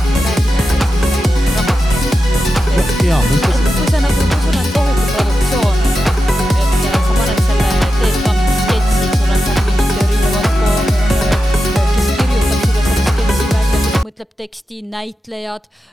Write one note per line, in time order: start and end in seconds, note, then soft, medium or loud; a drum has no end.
0.00 4.71 E3 medium
0.00 1.21 G#3 medium
0.00 1.21 C#4 medium
0.00 2.96 F#4 medium
0.00 1.21 C#5 loud
0.04 0.15 C#4 medium
0.04 0.14 G#4 medium
0.04 tambourine soft
0.15 0.32 C#2 medium
0.15 0.23 F#3 medium
0.15 0.25 C#5 medium
0.15 open hi-hat loud
0.26 0.31 F#3 medium
0.26 0.36 G#4 medium
0.26 closed hi-hat medium
0.26 tambourine medium
0.37 0.47 C#4 medium
0.37 0.47 G#4 medium
0.37 kick loud
0.37 closed hi-hat medium
0.37 ride medium
0.37 tambourine medium
0.48 0.56 F#3 medium
0.48 0.58 B4 loud
0.48 tambourine soft
0.59 0.68 C#2 loud
0.59 0.64 F#3 medium
0.59 0.69 G#4 medium
0.59 kick medium
0.59 open hi-hat loud
0.69 0.87 C#2 medium
0.69 0.80 C#4 medium
0.69 0.80 G#4 medium
0.69 cross-stick medium
0.69 closed hi-hat medium
0.69 tambourine medium
0.81 0.88 F#3 medium
0.81 0.91 B4 medium
0.81 kick loud
0.81 clap loud
0.81 closed hi-hat medium
0.81 ride medium
0.81 tambourine medium
0.92 0.96 F#3 medium
0.92 1.02 G#4 medium
0.92 tambourine soft
1.03 1.20 C#2 medium
1.03 1.13 C#4 medium
1.03 1.13 C#5 medium
1.03 cross-stick medium
1.03 open hi-hat loud
1.14 1.21 F#3 medium
1.14 1.23 G#4 medium
1.14 closed hi-hat medium
1.14 tambourine medium
1.24 11.72 F#3 medium
1.24 1.29 F#3 medium
1.24 4.71 B3 medium
1.24 4.72 B4 loud
1.24 1.34 F#5 loud
1.24 kick loud
1.24 closed hi-hat medium
1.24 ride medium
1.24 tambourine medium
1.35 1.46 C#4 medium
1.35 1.45 B4 medium
1.35 tambourine soft
1.46 1.64 E1 loud
1.46 1.54 F#3 medium
1.46 1.56 B4 medium
1.46 open hi-hat loud
1.57 1.62 F#3 medium
1.57 1.67 F#5 medium
1.57 closed hi-hat medium
1.57 tambourine medium
1.68 1.79 C#4 medium
1.68 1.78 B4 medium
1.68 kick loud
1.68 clap loud
1.68 closed hi-hat medium
1.68 ride medium
1.68 tambourine medium
1.79 1.87 F#3 medium
1.79 1.89 E5 loud
1.79 tambourine soft
1.90 2.07 E1 medium
1.90 1.95 F#3 medium
1.90 2.00 B4 medium
1.90 open hi-hat loud
2.01 2.12 C#4 medium
2.01 2.11 B4 medium
2.01 closed hi-hat medium
2.01 tambourine medium
2.12 2.20 F#3 medium
2.12 2.22 G#5 medium
2.12 kick loud
2.12 closed hi-hat medium
2.12 ride medium
2.12 tambourine medium
2.23 2.28 F#3 medium
2.23 2.33 B4 medium
2.23 tambourine soft
2.34 2.43 E1 medium
2.34 2.45 C#4 medium
2.34 2.44 B4 medium
2.34 open hi-hat loud
2.45 2.62 E1 medium
2.45 2.53 F#3 medium
2.45 2.55 A5 loud
2.45 closed hi-hat medium
2.45 tambourine medium
2.56 2.66 B4 medium
2.56 kick loud
2.56 clap loud
2.56 closed hi-hat medium
2.56 ride medium
2.56 tambourine medium
2.67 2.77 C#4 medium
2.67 2.77 B4 medium
2.67 cross-stick medium
2.67 tambourine soft
2.78 2.95 E1 medium
2.78 2.86 F#3 medium
2.78 2.88 A5 medium
2.78 cross-stick medium
2.78 open hi-hat loud
2.89 2.94 F#3 medium
2.89 2.99 B4 medium
2.89 cross-stick medium
2.89 closed hi-hat medium
2.89 tambourine medium
3.00 3.10 C#4 medium
3.00 4.73 G#4 medium
3.00 3.10 B4 medium
3.00 kick loud
3.00 closed hi-hat medium
3.00 ride medium
3.00 tambourine medium
3.10 3.18 F#3 medium
3.10 3.21 A5 loud
3.10 open hi-hat medium
3.10 tambourine soft
3.22 3.39 E1 loud
3.22 3.26 F#3 medium
3.22 3.32 B4 medium
3.22 open hi-hat medium
3.33 3.43 C#4 medium
3.33 3.43 B4 medium
3.33 closed hi-hat medium
3.33 tambourine medium
3.44 3.54 G#5 medium
3.44 kick loud
3.44 clap loud
3.44 closed hi-hat medium
3.44 ride medium
3.44 tambourine medium
3.55 3.59 F#3 medium
3.55 3.64 B4 medium
3.55 tambourine soft
3.66 3.83 E1 medium
3.66 3.76 C#4 medium
3.66 3.75 E5 medium
3.66 cross-stick medium
3.66 open hi-hat loud
3.76 3.84 F#3 medium
3.76 3.86 B4 medium
3.76 closed hi-hat medium
3.76 tambourine medium
3.87 3.92 F#3 medium
3.87 3.97 B4 medium
3.87 kick loud
3.87 closed hi-hat medium
3.87 ride medium
3.87 tambourine medium
3.98 4.09 C#4 medium
3.98 4.08 F#5 loud
3.98 tambourine soft
4.09 4.18 E1 medium
4.09 4.17 F#3 medium
4.09 4.19 B4 medium
4.09 kick medium
4.09 open hi-hat loud
4.20 4.37 E2 loud
4.20 4.25 F#3 medium
4.20 4.30 B4 medium
4.20 cross-stick medium
4.20 closed hi-hat medium
4.20 tambourine medium
4.31 4.42 C#4 medium
4.31 4.41 G#5 medium
4.31 kick loud
4.31 clap loud
4.31 closed hi-hat medium
4.31 ride medium
4.31 tambourine medium
4.42 4.50 F#3 medium
4.42 4.52 B4 medium
4.42 tambourine soft
4.53 4.70 E2 loud
4.53 4.58 F#3 medium
4.53 4.63 A5 medium
4.53 snare medium
4.53 open hi-hat loud
4.64 4.75 C#4 medium
4.64 4.74 B4 medium
4.64 closed hi-hat medium
4.64 tambourine medium
4.75 4.80 F#3 medium
4.75 14.03 G#3 medium
4.75 14.03 C#4 medium
4.75 5.54 G#4 medium
4.75 8.22 G#4 medium
4.75 11.72 C#5 loud
4.75 4.85 C#5 loud
4.75 5.54 G#5 loud
4.75 kick loud
4.75 closed hi-hat medium
4.75 ride medium
4.75 tambourine medium
4.85 4.96 C#4 medium
4.85 4.96 F#4 medium
4.85 tambourine soft
4.97 5.14 F#1 loud
4.97 5.05 F#3 medium
4.97 5.07 F#4 medium
4.97 open hi-hat loud
5.08 5.13 F#3 medium
5.08 5.18 C#5 medium
5.08 closed hi-hat medium
5.08 tambourine medium
5.19 5.29 C#4 medium
5.19 5.29 F#4 medium
5.19 kick loud
5.19 clap loud
5.19 closed hi-hat medium
5.19 ride medium
5.19 tambourine medium
5.30 5.37 F#3 medium
5.30 5.40 B4 medium
5.30 tambourine soft
5.41 5.58 F#1 medium
5.41 5.45 F#3 medium
5.41 5.51 F#4 medium
5.41 open hi-hat loud
5.52 5.62 C#4 medium
5.52 5.62 F#4 medium
5.52 closed hi-hat medium
5.52 tambourine medium
5.63 5.70 F#3 medium
5.63 5.72 C#5 medium
5.63 kick loud
5.63 closed hi-hat medium
5.63 ride medium
5.63 tambourine medium
5.74 5.78 F#3 medium
5.74 5.83 F#4 medium
5.74 tambourine soft
5.85 5.93 F#1 loud
5.85 5.95 C#4 medium
5.85 5.94 F#4 medium
5.85 open hi-hat loud
5.95 6.13 F#1 medium
5.95 6.03 F#3 medium
5.95 6.05 E5 loud
5.95 closed hi-hat medium
5.95 tambourine medium
6.06 6.11 F#3 medium
6.06 6.16 F#4 medium
6.06 kick loud
6.06 clap loud
6.06 closed hi-hat medium
6.06 ride medium
6.06 tambourine medium
6.17 6.28 C#4 medium
6.17 6.27 F#4 medium
6.17 cross-stick medium
6.17 tambourine soft
6.28 6.45 F#1 medium
6.28 6.36 F#3 medium
6.28 6.85 B4 medium
6.28 6.38 E5 medium
6.28 6.85 B5 loud
6.28 cross-stick medium
6.28 open hi-hat loud
6.39 6.44 F#3 medium
6.39 6.49 F#4 medium
6.39 cross-stick medium
6.39 closed hi-hat medium
6.39 tambourine medium
6.50 6.61 C#4 medium
6.50 6.60 F#4 medium
6.50 kick loud
6.50 closed hi-hat medium
6.50 ride medium
6.50 tambourine medium
6.61 6.69 F#3 medium
6.61 6.71 E5 loud
6.61 open hi-hat medium
6.61 tambourine soft
6.72 6.89 F#1 loud
6.72 6.77 F#3 medium
6.72 6.82 F#4 medium
6.72 open hi-hat loud
6.82 6.94 C#4 medium
6.82 6.93 F#4 medium
6.82 closed hi-hat medium
6.82 tambourine medium
6.94 7.02 F#3 medium
6.94 7.51 C#5 medium
6.94 7.04 D5 medium
6.94 7.51 C#6 loud
6.94 kick loud
6.94 clap loud
6.94 closed hi-hat medium
6.94 ride medium
6.94 tambourine medium
7.04 7.10 F#3 medium
7.04 7.15 F#4 medium
7.04 tambourine soft
7.16 7.33 F#1 medium
7.16 7.26 C#4 medium
7.16 7.26 B4 loud
7.16 open hi-hat loud
7.26 7.34 F#3 medium
7.26 7.37 F#4 medium
7.26 closed hi-hat medium
7.26 tambourine medium
7.37 7.42 F#3 medium
7.37 7.48 F#4 medium
7.37 kick loud
7.37 closed hi-hat medium
7.37 ride medium
7.37 tambourine medium
7.49 7.59 C#4 medium
7.49 7.59 G#4 loud
7.49 tambourine soft
7.60 7.68 F#1 loud
7.60 7.67 F#3 medium
7.60 7.70 F#4 medium
7.60 8.17 G#4 medium
7.60 8.17 G#5 loud
7.60 kick medium
7.60 open hi-hat loud
7.70 7.88 F#1 medium
7.70 7.75 F#3 medium
7.70 7.81 F#4 medium
7.70 cross-stick medium
7.70 closed hi-hat medium
7.70 tambourine medium
7.82 7.92 C#4 medium
7.82 7.92 G#4 medium
7.82 kick loud
7.82 clap loud
7.82 closed hi-hat medium
7.82 ride medium
7.82 tambourine medium
7.93 8.00 F#3 medium
7.93 8.02 F#4 medium
7.93 tambourine soft
8.03 8.21 F#1 medium
8.03 8.08 F#3 medium
8.03 8.13 A4 medium
8.03 cross-stick medium
8.03 open hi-hat loud
8.14 8.25 C#4 medium
8.14 8.24 F#4 medium
8.14 closed hi-hat medium
8.14 tambourine medium
8.25 8.33 F#3 medium
8.25 9.04 F#4 medium
8.25 11.72 F#4 medium
8.25 9.04 F#5 loud
8.25 8.35 F#5 loud
8.25 kick loud
8.25 closed hi-hat medium
8.25 ride medium
8.25 tambourine medium
8.36 8.41 F#3 medium
8.36 8.46 F#4 medium
8.36 tambourine soft
8.47 8.64 F#1 loud
8.47 8.58 C#4 medium
8.47 8.57 F#4 medium
8.47 open hi-hat loud
8.58 8.66 F#3 medium
8.58 8.68 F#5 medium
8.58 closed hi-hat medium
8.58 tambourine medium
8.69 8.79 F#4 medium
8.69 kick loud
8.69 clap loud
8.69 closed hi-hat medium
8.69 ride medium
8.69 tambourine medium
8.80 8.91 C#4 medium
8.80 8.90 E5 medium
8.80 tambourine soft
8.91 9.08 F#1 medium
8.91 8.99 F#3 medium
8.91 9.01 F#4 medium
8.91 open hi-hat loud
9.02 9.07 F#3 medium
9.02 9.12 F#4 medium
9.02 closed hi-hat medium
9.02 tambourine medium
9.13 9.23 C#4 medium
9.13 9.23 G#5 medium
9.13 kick loud
9.13 closed hi-hat medium
9.13 ride medium
9.13 tambourine medium
9.24 9.32 F#3 medium
9.24 9.34 F#4 medium
9.24 tambourine soft
9.35 9.43 F#1 loud
9.35 9.39 F#3 medium
9.35 9.45 F#4 medium
9.35 open hi-hat loud
9.46 9.63 F#1 medium
9.46 9.56 C#4 medium
9.46 9.56 G#5 loud
9.46 closed hi-hat medium
9.46 tambourine medium
9.56 9.67 F#4 medium
9.56 kick loud
9.56 clap loud
9.56 closed hi-hat medium
9.56 ride medium
9.56 tambourine medium
9.68 9.72 F#3 medium
9.68 9.78 F#4 medium
9.68 cross-stick medium
9.68 tambourine soft
9.79 9.96 F#1 medium
9.79 9.89 C#4 medium
9.79 10.36 G#4 medium
9.79 10.36 G#5 medium
9.79 9.89 G#5 medium
9.79 cross-stick medium
9.79 open hi-hat loud
9.90 9.97 F#3 medium
9.90 9.99 F#4 medium
9.90 cross-stick medium
9.90 closed hi-hat medium
9.90 tambourine medium
10.00 10.05 F#3 medium
10.00 10.10 F#4 medium
10.00 kick loud
10.00 closed hi-hat medium
10.00 ride medium
10.00 tambourine medium
10.11 10.22 C#4 medium
10.11 10.21 G#5 medium
10.11 open hi-hat medium
10.11 tambourine soft
10.22 10.40 F#1 loud
10.22 10.30 F#3 medium
10.22 10.32 F#4 medium
10.22 open hi-hat loud
10.33 10.38 F#3 medium
10.33 10.43 F#4 medium
10.33 closed hi-hat medium
10.33 tambourine medium
10.44 10.55 C#4 medium
10.44 11.01 E4 medium
10.44 11.01 E5 loud
10.44 10.54 G#5 medium
10.44 kick loud
10.44 clap loud
10.44 closed hi-hat medium
10.44 ride medium
10.44 tambourine medium
10.55 10.63 F#3 medium
10.55 10.65 F#4 medium
10.55 tambourine soft
10.66 10.83 F#1 medium
10.66 10.71 F#3 medium
10.66 10.76 E5 loud
10.66 open hi-hat loud
10.77 10.88 C#4 medium
10.77 10.87 F#4 medium
10.77 closed hi-hat medium
10.77 tambourine medium
10.88 10.96 F#3 medium
10.88 10.98 F#4 medium
10.88 kick loud
10.88 closed hi-hat medium
10.88 ride medium
10.88 tambourine medium
10.98 11.04 F#3 medium
10.98 11.09 F#5 loud
10.98 tambourine soft
11.10 11.19 F#1 loud
11.10 11.15 F#3 loud
11.10 11.67 C#4 medium
11.10 11.20 F#4 medium
11.10 11.67 C#5 loud
11.10 kick medium
11.10 open hi-hat loud
11.21 11.38 F#1 medium
11.21 11.31 F#3 medium
11.21 11.31 F#4 medium
11.21 cross-stick medium
11.21 closed hi-hat medium
11.21 tambourine medium
11.32 11.42 A5 loud
11.32 kick loud
11.32 clap loud
11.32 closed hi-hat medium
11.32 ride medium
11.32 tambourine medium
11.43 11.50 F#4 medium
11.43 11.53 F#4 medium
11.43 tambourine soft
11.54 11.71 F#1 medium
11.54 11.61 F#3 medium
11.54 11.64 C#6 medium
11.54 cross-stick medium
11.54 open hi-hat loud
11.65 11.69 F#3 loud
11.65 11.75 F#4 medium
11.65 closed hi-hat medium
11.65 tambourine medium
11.76 14.03 E3 medium
11.76 11.86 C#4 medium
11.76 14.03 G#4 medium
11.76 12.55 G#4 medium
11.76 14.03 C#5 loud
11.76 11.86 E5 loud
11.76 12.55 G#5 loud
11.76 kick loud
11.76 closed hi-hat medium
11.76 ride medium
11.76 tambourine medium
11.87 11.94 F#3 medium
11.87 11.96 G#4 medium
11.87 tambourine soft
11.97 12.15 C#2 loud
11.97 12.02 F#3 medium
11.97 12.07 G#4 medium
11.97 open hi-hat loud
12.08 12.19 C#4 medium
12.08 12.18 E5 medium
12.08 closed hi-hat medium
12.08 tambourine medium
12.19 12.27 F#3 medium
12.19 12.29 G#4 medium
12.19 kick loud
12.19 clap loud
12.19 closed hi-hat medium
12.19 ride medium
12.19 tambourine medium
12.30 12.35 F#3 medium
12.30 12.40 C#5 medium
12.30 tambourine soft
12.41 12.58 C#2 medium
12.41 12.52 C#4 medium
12.41 12.51 G#4 medium
12.41 open hi-hat loud
12.52 12.60 F#3 medium
12.52 12.62 G#4 medium
12.52 closed hi-hat medium
12.52 tambourine medium
12.63 12.68 F#3 medium
12.63 12.73 F#5 medium
12.63 kick loud
12.63 closed hi-hat medium
12.63 ride medium
12.63 tambourine medium
12.74 12.85 C#4 medium
12.74 12.84 G#4 medium
12.74 tambourine soft
12.85 12.94 C#2 loud
12.85 12.93 F#3 medium
12.85 12.95 G#4 medium
12.85 open hi-hat loud
12.96 13.13 C#2 medium
12.96 13.01 F#3 medium
12.96 13.06 G#5 loud
12.96 closed hi-hat medium
12.96 tambourine medium
13.07 13.18 C#4 medium
13.07 13.17 G#4 medium
13.07 kick loud
13.07 clap loud
13.07 closed hi-hat medium
13.07 ride medium
13.07 tambourine medium
13.18 13.26 F#3 medium
13.18 13.28 G#4 medium
13.18 cross-stick medium
13.18 tambourine soft
13.29 13.46 C#2 medium
13.29 13.34 F#3 medium
13.29 13.86 B4 medium
13.29 13.39 G#5 loud
13.29 13.86 B5 medium
13.29 cross-stick medium
13.29 open hi-hat loud
13.40 13.50 C#4 medium
13.40 13.50 G#4 medium
13.40 cross-stick medium
13.40 closed hi-hat medium
13.40 tambourine medium
13.51 13.59 F#3 medium
13.51 13.61 G#4 medium
13.51 kick loud
13.51 closed hi-hat medium
13.51 ride medium
13.51 tambourine medium
13.62 13.67 F#3 medium
13.62 13.72 G#5 medium
13.62 open hi-hat medium
13.62 tambourine soft
13.73 13.90 C#2 loud
13.73 13.83 C#4 medium
13.73 13.83 G#4 medium
13.73 open hi-hat loud
13.84 13.91 F#3 medium
13.84 13.94 G#4 medium
13.84 closed hi-hat medium
13.84 tambourine medium
13.95 13.99 F#3 medium
13.95 14.03 C#5 medium
13.95 14.03 F#5 medium
13.95 14.03 C#6 loud
13.95 kick loud
13.95 clap loud
13.95 closed hi-hat medium
13.95 ride medium
13.95 tambourine medium